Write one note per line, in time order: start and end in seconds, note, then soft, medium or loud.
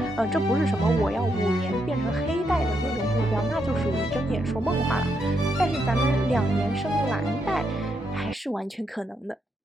0.02 0.22 G2 soft
0.02 0.10 F#4 medium
0.02 0.22 F#5 medium
0.21 0.74 G2 medium
0.21 0.74 G3 medium
0.21 0.77 G4 medium
0.21 0.74 G4 medium
0.21 0.78 G5 medium
0.78 0.97 E2 medium
0.78 0.97 E3 medium
0.78 0.97 E4 medium
0.78 0.97 E5 medium
0.97 1.05 D2 soft
0.97 1.04 D3 soft
0.97 1.04 D4 soft
0.97 1.16 D4 soft
0.97 1.16 D5 medium
1.15 1.34 G2 medium
1.15 1.34 G3 medium
1.15 1.23 G4 medium
1.15 1.35 G4 medium
1.15 1.34 G5 medium
1.33 1.71 F#2 medium
1.33 1.71 F#3 medium
1.33 1.71 F#4 medium
1.33 1.72 F#4 medium
1.33 1.70 F#5 medium
1.71 1.90 B1 medium
1.71 1.90 B2 medium
1.71 1.79 B3 medium
1.71 1.90 B3 medium
1.71 1.80 B4 medium
1.90 2.08 C2 medium
1.90 2.08 C3 soft
1.90 1.98 C4 soft
1.90 2.09 C4 medium
1.90 2.08 C5 medium
2.08 2.16 D2 medium
2.08 2.16 D3 medium
2.08 2.27 D4 medium
2.08 2.27 D5 medium
2.27 2.34 E2 medium
2.27 2.35 E3 medium
2.27 2.45 E4 medium
2.27 2.46 E4 medium
2.27 2.34 E5 medium
2.45 2.92 D2 medium
2.45 2.99 F#4 medium
2.45 3.00 F#5 medium
2.64 2.70 A3 soft
2.64 2.70 D4 soft
2.83 2.89 A3 soft
2.83 2.88 D4 soft
3.01 3.47 A1 medium
3.01 3.47 A2 medium
3.01 3.09 D4 medium
3.01 3.19 D5 medium
3.19 3.25 A3 soft
3.19 3.28 A3 medium
3.19 3.25 D4 medium
3.19 3.38 A4 medium
3.38 3.44 A3 medium
3.38 3.44 D4 soft
3.38 3.45 D4 medium
3.38 3.56 D5 medium
3.56 4.02 E1 medium
3.56 4.02 E2 medium
3.56 3.92 C#4 medium
3.56 3.92 C#5 medium
3.74 3.80 G3 soft
3.74 3.80 A3 medium
3.92 3.98 G3 soft
3.92 3.98 A3 medium
3.92 4.11 E4 medium
3.92 4.11 E5 medium
4.11 4.56 F#1 medium
4.11 4.57 F#2 medium
4.11 4.19 D4 medium
4.11 4.18 D5 medium
4.28 4.34 A3 medium
4.28 4.35 D4 medium
4.46 4.53 A3 medium
4.46 4.53 D4 medium
4.65 5.14 F1 medium
4.65 5.14 F2 medium
4.65 4.83 A3 medium
4.65 4.83 D4 medium
4.65 5.18 A4 medium
4.65 5.17 A5 medium
4.84 5.01 A3 medium
4.84 5.00 D4 soft
5.02 5.20 A3 medium
5.02 5.19 D4 soft
5.20 5.69 G1 medium
5.20 5.69 G2 medium
5.20 5.38 G3 medium
5.20 5.38 D4 medium
5.20 5.39 B4 medium
5.20 5.27 B5 medium
5.38 5.55 G3 soft
5.38 5.55 D4 soft
5.38 5.57 D5 medium
5.38 5.57 D6 medium
5.55 5.74 G3 soft
5.55 5.75 D4 soft
5.55 5.77 F5 medium
5.55 5.63 F6 medium
5.74 6.25 C2 medium
5.74 6.25 C3 medium
5.74 5.92 G3 medium
5.74 5.92 C4 medium
5.74 5.95 E5 medium
5.74 5.82 E6 medium
5.94 6.11 G3 soft
5.94 6.11 C4 soft
5.94 6.14 D5 medium
5.94 6.13 D6 medium
6.12 6.30 G3 soft
6.12 6.31 C4 soft
6.12 6.31 D4 medium
6.12 6.31 D5 medium
6.31 6.80 G1 medium
6.31 6.81 G2 medium
6.31 6.48 G3 medium
6.31 6.48 B3 medium
6.31 6.50 E4 medium
6.31 6.50 E5 medium
6.48 6.68 G3 soft
6.48 6.68 B3 soft
6.48 6.68 F4 medium
6.48 6.69 F5 medium
6.67 6.87 G3 soft
6.67 6.87 B3 soft
6.67 6.86 G4 medium
6.67 6.87 G5 medium
6.84 7.40 G#1 medium
6.84 7.40 G#2 medium
6.84 7.39 E3 medium
6.84 7.39 D4 medium
6.84 7.05 G#4 medium
6.84 7.05 G#5 medium
7.04 7.24 E4 medium
7.04 7.14 E5 medium
7.24 7.43 F4 medium
7.24 7.32 F5 medium
7.42 8.00 A1 soft
7.42 8.01 A2 soft
7.42 8.00 E3 soft
7.42 8.01 C4 soft
7.42 7.62 E4 medium
7.42 7.62 E5 medium
7.62 7.82 D4 soft
7.62 7.82 D5 medium
7.82 8.02 C4 soft
7.82 7.90 C5 medium
8.01 8.33 G1 soft
8.01 8.33 G2 soft
8.01 8.33 G3 soft
8.01 8.33 B3 medium
8.01 8.33 D4 soft
8.01 8.33 B4 medium